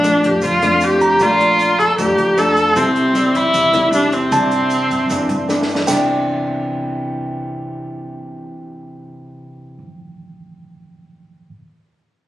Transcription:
Already playing: upright bass A#1, nylon-string guitar A#2, viola D4
0.03 nylon-string guitar F3 A3 D4, cross-stick, closed hi-hat, shaker
0.23 upright bass F2, viola G4, kick, closed hi-hat, shaker
0.41 nylon-string guitar F2, upright bass F2, viola F4, kick, closed hi-hat, shaker
0.61 upright bass F2, nylon-string guitar F3 A3 D4, cross-stick, closed hi-hat, shaker
0.81 viola G4, closed hi-hat, shaker
1.00 tine electric piano A#5, kick, closed hi-hat, shaker
1.19 upright bass A#1, nylon-string guitar A#2 F3 A3 D4, viola F4, kick, cross-stick, closed hi-hat, shaker
1.39 closed hi-hat, shaker
1.59 closed hi-hat, shaker
1.79 upright bass F2, viola A4, kick, closed hi-hat, shaker
1.98 nylon-string guitar F2 F3 A3 D4, upright bass F2, viola G4, kick, cross-stick, closed hi-hat, shaker
2.18 upright bass F2, closed hi-hat, shaker
2.37 nylon-string guitar F3 A3 D4, viola A4, cross-stick, closed hi-hat, shaker
2.56 kick, closed hi-hat, shaker
2.75 upright bass C2, nylon-string guitar C3 G3 E4, viola C4, kick, closed hi-hat, shaker
2.95 closed hi-hat, shaker
3.15 nylon-string guitar G3 B3 E4, cross-stick, closed hi-hat, shaker
3.35 upright bass E2, viola E4, kick, closed hi-hat, shaker
3.54 upright bass E2, nylon-string guitar C3, kick, closed hi-hat, shaker
3.73 upright bass E2, nylon-string guitar G3 B3 E4, cross-stick, closed hi-hat, shaker
3.93 nylon-string guitar G3 B3 E4, viola D4, closed hi-hat, shaker
4.12 viola C4, kick, closed hi-hat, shaker
4.32 upright bass C2, nylon-string guitar C3 E3 D4, tine electric piano A5, kick, cross-stick, closed hi-hat, shaker
4.51 closed hi-hat, shaker
4.70 closed hi-hat, shaker
4.91 upright bass G2, kick, closed hi-hat, shaker
5.10 upright bass G2, nylon-string guitar G2 E3 B3 D4, kick, cross-stick, closed hi-hat, shaker
5.29 upright bass G2, closed hi-hat, shaker
5.49 nylon-string guitar E3 B3 D4, snare, shaker
5.62 snare
5.69 shaker
5.75 snare
5.86 upright bass C2, nylon-string guitar C3 E3, tine electric piano G5, snare, crash, shaker
5.90 nylon-string guitar B3 D4

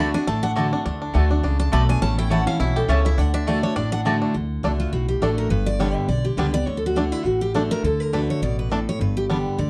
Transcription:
Already playing: upright bass D2, five-string banjo D4
0.00 steel-string acoustic guitar D3 A3 D4 F#4 B5, five-string banjo A3
0.14 five-string banjo D4, steel-string acoustic guitar D4 F#4 G#5
0.27 upright bass A1, steel-string acoustic guitar A2 A5, five-string banjo A3
0.43 five-string banjo D4, steel-string acoustic guitar F#5
0.56 steel-string acoustic guitar D3 A3 D4 F#4, mandolin A3 F#4 D5 A5, five-string banjo A3
0.73 five-string banjo D4, steel-string acoustic guitar D4 F#4
0.86 upright bass D2, steel-string acoustic guitar D3, five-string banjo D4
1.02 five-string banjo D4
1.13 upright bass D2, steel-string acoustic guitar D3 A3 D4 F#4, mandolin A3 F#4 D5 A5, five-string banjo A3
1.30 five-string banjo D4, steel-string acoustic guitar D4 F#4
1.43 upright bass C#2, steel-string acoustic guitar C#3, five-string banjo D4
1.59 five-string banjo D4, steel-string acoustic guitar A5
1.72 upright bass B1, steel-string acoustic guitar B2 B5, mandolin A3 F#4 D5 A5, five-string banjo A3
1.89 five-string banjo D4, steel-string acoustic guitar G#5
2.02 upright bass A1, steel-string acoustic guitar A2 A5, five-string banjo C#4
2.18 five-string banjo E4, steel-string acoustic guitar G5
2.30 steel-string acoustic guitar E3 A3 C#4 E4 F#5, mandolin A3 E4 C#5 A5, five-string banjo A3
2.46 five-string banjo C#4, steel-string acoustic guitar C#4 E4 F5
2.59 upright bass B1, steel-string acoustic guitar B2 E5, five-string banjo E4
2.76 five-string banjo G4, steel-string acoustic guitar A4
2.88 upright bass C#2, steel-string acoustic guitar C#3 C#5, mandolin A3 E4 C#5 A5, five-string banjo C#4
3.05 five-string banjo E4, steel-string acoustic guitar E5
3.18 upright bass D2, steel-string acoustic guitar D3 F#5, five-string banjo D4
3.34 five-string banjo D4, steel-string acoustic guitar E5
3.47 steel-string acoustic guitar D3 A3 D4 F#4 D5, mandolin A3 F#4 D5 A5, five-string banjo A3
3.63 five-string banjo D4, steel-string acoustic guitar C#5
3.76 upright bass A1, steel-string acoustic guitar A2 D5, five-string banjo D4
3.92 five-string banjo D4, steel-string acoustic guitar F#5
4.05 steel-string acoustic guitar D3 A3 D4 F#4, mandolin A3 F#4 D5 A5, five-string banjo A3
4.22 five-string banjo D4
4.34 upright bass D2, steel-string acoustic guitar D3
4.63 upright bass C#2, steel-string acoustic guitar D3 A3 D4 F#4, five-string banjo A3 D4
4.80 steel-string acoustic guitar F4
4.92 upright bass B1, steel-string acoustic guitar A2 F#4
5.08 steel-string acoustic guitar G4
5.20 upright bass A1, steel-string acoustic guitar D3 A3 D4 F#4 A4, five-string banjo A3 D4
5.38 steel-string acoustic guitar A#4
5.49 upright bass G1, steel-string acoustic guitar G2 B4
5.66 steel-string acoustic guitar D5
5.79 steel-string acoustic guitar D3 G3 B3 G4 C#5, five-string banjo G3 B3 D4
5.95 steel-string acoustic guitar E5
6.08 upright bass B1, steel-string acoustic guitar D3 D5
6.25 steel-string acoustic guitar G4
6.37 upright bass C#2, steel-string acoustic guitar D3 G3 B3 G4 B4, five-string banjo G3 B3 D4
6.53 steel-string acoustic guitar B3 G4 D5
6.66 upright bass D2, steel-string acoustic guitar D3 C#5
6.77 steel-string acoustic guitar A4
6.86 steel-string acoustic guitar F#4
6.96 steel-string acoustic guitar D3 A3 D4 F#4, five-string banjo A3 D4
7.12 steel-string acoustic guitar E4
7.25 upright bass A1, steel-string acoustic guitar A2 F#4
7.41 steel-string acoustic guitar G4
7.54 steel-string acoustic guitar D3 A3 D4 F#4 A4, five-string banjo A3 D4
7.71 steel-string acoustic guitar A#4
7.83 upright bass D2, steel-string acoustic guitar D3 A4
8.00 steel-string acoustic guitar A#4
8.13 steel-string acoustic guitar D3 A3 D4 F#4 B4, five-string banjo A3 D4
8.30 steel-string acoustic guitar C#5
8.41 upright bass A1, steel-string acoustic guitar B2 D5
8.59 steel-string acoustic guitar B4
8.71 steel-string acoustic guitar A2 A4, five-string banjo A3 D4
8.89 steel-string acoustic guitar C#5
8.99 upright bass G1, steel-string acoustic guitar G2 B4
9.17 steel-string acoustic guitar G4
9.30 steel-string acoustic guitar D3 G3 B3 G4, five-string banjo G3 B3 D4
9.58 upright bass D2, steel-string acoustic guitar D3 D5

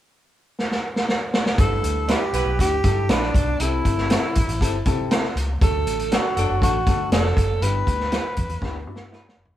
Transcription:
0.59 snare
0.71 snare
0.96 snare
1.09 snare
1.34 snare
1.46 snare
1.58 fingered electric bass G1, upright piano G2 D4 E4 G4 B4, tenor saxophone A4, kick, closed hi-hat
1.83 fingered electric bass D2, closed hi-hat
2.08 clean electric guitar D4 E4 B4, tenor saxophone G4, snare, closed hi-hat
2.33 fingered electric bass B1, horn section G3 B3 E4 B4, closed hi-hat
2.46 fingered electric bass B1
2.59 fingered electric bass D2, upright piano D4 E4 G4 B4, tenor saxophone G4, kick, closed hi-hat
2.84 fingered electric bass G2, upright piano D4 E4 G4 A4, kick, closed hi-hat
3.09 fingered electric bass A#1, clean electric guitar D4 E4 B4, tenor saxophone D4, snare, closed hi-hat
3.22 snare
3.34 fingered electric bass B1, kick, closed hi-hat
3.60 fingered electric bass C2, upright piano C3 C4 E4 G4 A4, tenor saxophone E4, closed hi-hat
3.85 fingered electric bass G1, kick, closed hi-hat
3.98 snare
4.10 clean electric guitar C4 E4 A4, snare, closed hi-hat
4.35 fingered electric bass A1, kick, closed hi-hat
4.48 fingered electric bass A1, closed hi-hat
4.61 fingered electric bass G1, upright piano C4 E4 G4 A4, kick, closed hi-hat
4.85 fingered electric bass C3, upright piano C4 E4 G4 A4, kick, closed hi-hat
5.11 clean electric guitar C4 E4 A4, snare, closed hi-hat
5.24 snare
5.36 fingered electric bass C#2, closed hi-hat
5.61 fingered electric bass D2, upright piano D3 A3 D4 F#4 A4, tenor saxophone A4, kick, closed hi-hat
5.86 fingered electric bass A1, closed hi-hat
5.99 closed hi-hat
6.12 clean electric guitar D4 F#4 A4, tenor saxophone F#4, snare, closed hi-hat
6.37 fingered electric bass F#1, horn section F#3 A3 D4 A4, closed hi-hat
6.49 fingered electric bass F#1
6.62 fingered electric bass A1, upright piano A3 D4 F#4 A4, tenor saxophone F#4, kick, closed hi-hat
6.86 fingered electric bass D3, upright piano A3 D4 F#4 A4, kick, closed hi-hat
7.12 fingered electric bass F1, clean electric guitar D4 F#4 A4, tenor saxophone A4, snare, closed hi-hat
7.25 snare
7.37 fingered electric bass F#1, kick, closed hi-hat
7.62 fingered electric bass G1, upright piano G2 B3 D4 E4 G4, tenor saxophone B4, closed hi-hat
7.87 fingered electric bass D2, kick, closed hi-hat
8.00 snare
8.12 clean electric guitar E4 G4 B4, snare, closed hi-hat
8.37 fingered electric bass E2, kick, closed hi-hat
8.49 fingered electric bass E2, closed hi-hat
8.61 fingered electric bass D2, upright piano B3 D4 E4 G4, kick, snare
8.87 fingered electric bass G2, upright piano B3 D4 E4 F#4 E5
8.96 snare
9.12 clean electric guitar E4 G4 B4, upright piano G5, snare
9.29 snare
9.37 fingered electric bass F#1, upright piano B5
9.45 floor tom

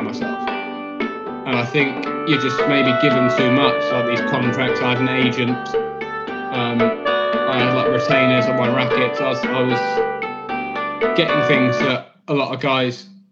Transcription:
Already playing: upright bass G1, nylon-string guitar D3 A3 B3 F#4, cuban tres D4
0.21 cuban tres G4, high bongo, high conga
0.47 nylon-string guitar D3 G3 B3 G4, cuban tres D4, high bongo, high conga
0.75 high conga
1.00 cuban tres A4, high bongo, high conga, claves
1.26 upright bass D2, nylon-string guitar G3 B3 G4, high bongo, high conga
1.53 cuban tres G4, muted nylon-string guitar stroke, high bongo, high conga
1.79 nylon-string guitar G3 B3 G4, cuban tres D4, high bongo, high conga, claves
1.97 low bongo
2.05 upright bass D2, nylon-string guitar D3 G3 B3 G4, koto D3, clarinet A4, high conga
2.32 cuban tres F#4, low bongo
2.58 nylon-string guitar D3 A3 B3 F#4, koto B3, clarinet E5, cowbell, high conga, claves
2.85 nylon-string guitar A3 B3 F#4, cuban tres F#4, high conga
3.10 nylon-string guitar D3 A3 B3 F#4, cowbell, high conga
3.37 upright bass D2, nylon-string guitar A3 B3 F#4, koto B3, cuban tres D4, clarinet D5, cowbell, high conga, low conga, claves
3.63 muted nylon-string guitar stroke, cowbell, high conga
3.90 nylon-string guitar A3 B3 F#4, cuban tres A4, high conga
4.16 upright bass G1, nylon-string guitar D3 A3 B3 F#4, koto A3, clarinet C#5, cowbell, high conga, claves
4.42 koto G3, clarinet B4, cuban tres D5, cowbell, high conga
4.68 nylon-string guitar D3 G3 B3 G4, cuban tres D4, cowbell, high conga
4.96 nylon-string guitar G3 B3 G4, cuban tres A4, high conga
5.21 nylon-string guitar D3 G3 B3 G4, cowbell, high conga, claves
5.47 upright bass D2, nylon-string guitar G3 B3 G4, cuban tres G4, cowbell, high conga
5.74 muted nylon-string guitar stroke, cowbell, high conga
6.01 nylon-string guitar G3 B3 G4, cuban tres A4, high conga, claves
6.27 upright bass D2, nylon-string guitar D3 G3 B3 G4, cuban tres G4, cowbell, high conga
6.54 cuban tres D4, cowbell
6.79 nylon-string guitar D3 A3 B3 F#4, koto B3, clarinet E5, cowbell, high conga, claves
7.05 nylon-string guitar A3 B3 F#4, koto B3, cuban tres F#4, clarinet D5, high conga
7.32 nylon-string guitar D3 A3 B3 F#4, cowbell, high conga
7.52 koto C#4, clarinet E5
7.59 upright bass A1, nylon-string guitar A3 B3 F#4, koto B3, cuban tres D4, clarinet D5, cowbell, high conga, low conga, claves
7.86 muted nylon-string guitar stroke, cowbell, high conga, low conga
8.11 nylon-string guitar A3 B3 F#4, koto B3, cuban tres A4, clarinet E5, high conga
8.37 upright bass G1, nylon-string guitar D3 A3 B3 F#4, cowbell, high conga, claves
8.64 koto B3, cuban tres D5, clarinet D5, cowbell, high conga
8.90 nylon-string guitar D3 G3 B3 G4, koto B3, cuban tres D4, clarinet D5, cowbell, high conga
9.16 nylon-string guitar G3 B3 G4, cuban tres A4, high conga
9.43 nylon-string guitar D3 G3 B3 G4, koto G3, clarinet B4, cowbell, high conga, claves
9.69 upright bass D2, koto G3, nylon-string guitar G3 B3 G4, cuban tres G4, clarinet B4, cowbell, high conga
9.96 muted nylon-string guitar stroke, cowbell, high conga
10.22 upright bass C#2, nylon-string guitar G3 B3 G4, cuban tres A4, high conga, claves
10.48 upright bass D2, nylon-string guitar D3 G3 B3 G4, cuban tres G4, cowbell, high conga
10.75 cuban tres D4, cowbell
11.01 nylon-string guitar D3 A3 B3 F#4, koto B3, clarinet E5, cowbell, high conga, claves
11.28 nylon-string guitar A3 B3 F#4, koto B3, cuban tres F#4, clarinet D5, high conga
11.54 nylon-string guitar D3 A3 B3 F#4, cowbell, high conga
11.80 upright bass A1, nylon-string guitar A3 B3 F#4, koto B3, cuban tres D4, clarinet D5, cowbell, high conga, low conga, claves

